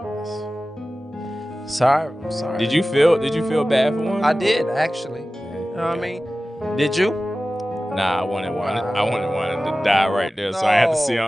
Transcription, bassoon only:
0.04 G#3
2.24 F3
2.96 A3
3.51 B3
3.68 A3
4.06 G3
4.41 F3
6.61 G#3
7.35 B3
7.91 C#4
8.09 B3
8.45 A#3
8.82 B3
9.55 D#4
10.10 F4

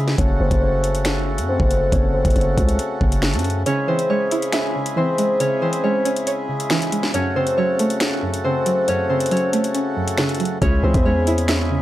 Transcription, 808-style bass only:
Already playing: C#3
0.18 F#1
0.40 F#1
0.51 F#1
1.38 F#2
1.60 F#1
1.92 F#1
2.25 F#1
2.36 F#1
2.58 C#2
3.01 F#1
3.34 F#2
10.62 C#2
10.83 C#2
10.94 E2

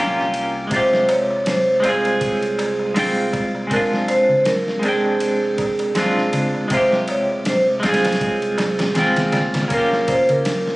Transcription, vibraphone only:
0.74 C5
1.11 C#5
1.48 C5
1.86 G#4
3.72 A#4
4.10 C5
4.46 A#4
4.84 G#4
6.73 C5
7.10 C#5
7.48 C5
7.87 G#4
9.72 A#4
10.08 C5
10.30 A#4

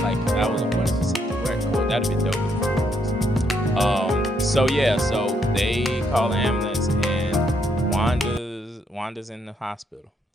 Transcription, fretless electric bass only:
Already playing: A#1
0.27 G#1
0.72 A#1
1.01 F2
1.45 A#1
1.60 G#1
2.03 G#1
2.62 F#1
2.91 G#1
3.21 G#1
3.80 C2
4.39 G#1
4.98 F#1
5.42 G#1
5.72 F#1
6.15 G#2
6.31 F#1
6.74 F1
7.33 D#2
7.62 F1
7.92 F1

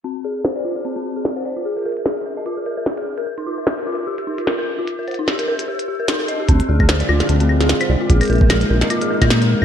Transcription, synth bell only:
0.04 C4
0.24 G#4
0.45 C5
0.56 D5
0.65 F4
0.76 G#4
0.85 C4
0.96 C4
1.16 G#4
1.36 C5
1.45 D5
1.57 F4
1.65 G#4
1.77 A#4
1.86 A#4
2.06 G#4
2.26 A#4
2.37 D#5
2.46 F4
2.57 G#4
2.66 A#4
2.77 A#4
2.97 G#4
3.18 A#4
3.26 A#4
3.38 D#4
3.47 F4
3.58 A#4
3.67 A#4
3.87 F4
4.07 G4
4.18 A#4
4.27 D#4
4.38 F4
4.47 A#4
4.58 A#4
4.79 F4
4.99 A#4
5.08 C5
5.19 D#4
5.28 G4
5.39 A#4
5.48 A#4
5.68 G4
5.88 G4
5.99 A#4
6.08 D#4
6.20 A#4
6.28 D#5
6.40 G4
6.49 C4
6.69 G#4
6.89 C5
7.00 D5
7.09 F4
7.20 G#4
7.29 C4
7.40 C4
7.61 G#4
7.81 C5
7.90 D5
8.01 F4
8.10 G#4
8.21 A#4
8.30 A#4
8.50 G#4
8.70 A#4
8.81 D#5
8.90 F4
9.01 G#4
9.10 A#4
9.22 A#4
9.42 G#4

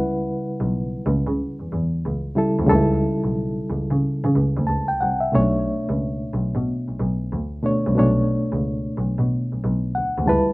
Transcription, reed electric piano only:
Already playing: C#3 G3 E4 B4 F#5
2.35 C#3 G3 E4 A4
2.66 C#3 G3 D#4 A4
2.75 E4
4.67 A5
4.88 G5
5.01 F#5
5.21 E5
5.32 B2 A3 C#4 C#5
5.40 D4
7.63 B2 A3 D4 C#5
7.95 B2 A3 D4 C#5
9.95 F#5
10.26 C#3 G3 E4 B4 A5

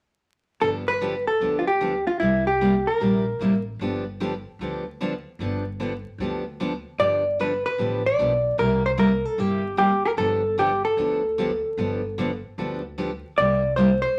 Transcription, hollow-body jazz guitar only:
0.61 A4
0.88 B4
1.27 A4
1.59 F4
1.67 G4
2.07 F4
2.20 E4
2.47 G4
2.87 A#4
7.00 D5
7.41 B4
7.66 B4
8.06 D5
8.59 A#4
8.86 C5
8.99 A#4
9.25 A4
9.40 G4
9.78 G4
10.05 A#4
10.18 A4
10.59 G4
10.85 A4
13.38 D5
13.76 C5
14.02 C5

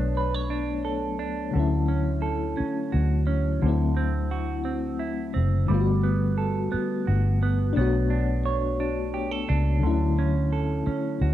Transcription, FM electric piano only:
Already playing: F#3 A3 B3 D4 C#5
1.51 D3 F#3 A3
1.57 C#4 E4
3.60 D3 F#3
3.64 A3 C4
3.68 E4
5.66 D3 G3
5.70 A3 B3 F4
5.80 F#4
7.73 A3 B3 D4
7.78 F#4 C#5
9.79 D3 F#3
9.83 A3 C#4 E4

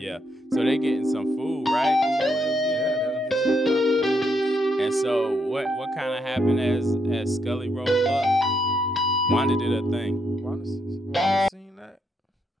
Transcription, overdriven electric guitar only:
1.67 A#5
1.85 G5
2.02 F5
2.21 D#5
3.31 C5
3.67 A#4
4.03 G4
4.22 G4
7.87 B4
8.06 F5
8.24 G5
8.42 B5
8.97 B5
11.16 D5 G5

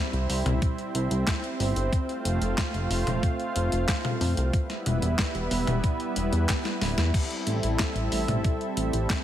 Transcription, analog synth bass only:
0.13 C2
0.29 C2
0.46 C2
0.95 C2
1.11 C2
1.60 G1
1.76 G1
2.25 F1
2.41 F1
2.74 F1
2.90 F1
3.07 F1
3.56 F1
3.72 F1
4.21 F2
4.37 C2
4.86 E1
5.02 E1
5.35 E1
5.51 E1
5.68 E1
6.16 E1
6.33 E2
6.81 D1
6.98 E2
7.47 A1
7.63 A1
7.95 A1
8.12 A1
8.28 A1
8.77 A1
8.93 A1

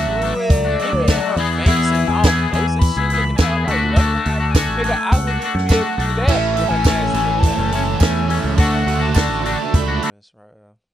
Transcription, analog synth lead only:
Already playing: E5
0.50 D5
1.67 E5
2.08 G#5
2.49 G#5
2.79 B5
3.37 G#5
3.64 B5
3.94 A5
4.51 G#5
5.12 F#5
6.28 E5
6.68 G#5
7.09 G#5
7.39 A5
8.00 G#5
8.60 F#5
9.01 A5
9.47 A5
9.75 B5

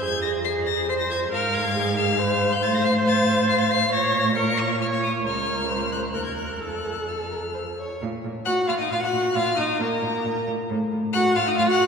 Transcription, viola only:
0.02 G#4
0.45 G#4
0.89 C5
1.32 A#4
1.76 G#4
2.19 C5
2.63 C5
3.92 C#5
4.37 A#4
4.81 C#5
5.25 C#5
5.69 C5
6.14 A#4
6.60 A4
8.46 F#4
8.68 F4
8.80 D#4
8.91 F4
9.03 F#4
9.35 F4
9.58 D#4
9.81 A#3
11.14 F#4
11.36 F4
11.47 D#4
11.58 F4
11.68 F#4

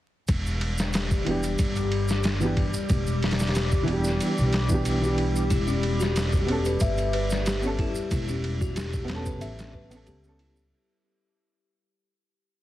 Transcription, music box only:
5.50 E4
5.67 C#4
6.00 F#4
6.16 G4
6.33 A4
6.66 B4
6.81 E5
7.14 B4
7.47 G4
7.79 E4
8.11 E4
8.29 C#4
8.61 F#4
8.76 G4
8.94 A4
9.26 B4
9.41 E5
9.74 B4
10.07 G4
10.40 E4

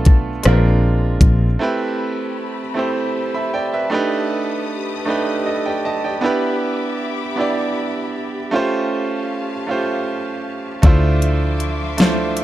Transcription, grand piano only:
Already playing: A3 B3 D4 F4 A4
0.43 G#3 C4 D4 F4
0.48 A#4
1.59 A3 C4 E4 G4
1.63 B4
2.74 A3 C4 E4 G4
2.79 C5
3.34 E5 B5
3.54 D5 G5
3.74 B4 E5
3.90 A3 D4 D#4 G4
3.94 B4
5.05 A3 D4 D#4 G4
5.10 B4
5.46 A4 D#5
5.66 D5 G5
5.85 D#5 A5
6.04 D5 G5
6.21 B3 D4 E4 G4
6.26 B4
7.36 B3 D4 E4 G4
7.41 D5
8.51 A3 C#4 F4 G4
8.56 C5
9.67 A3 C#4 F4 G4
9.71 C5
10.82 A3 D4 E4 F4
10.86 C5
11.97 A3 D4 E4 F4
12.02 C5

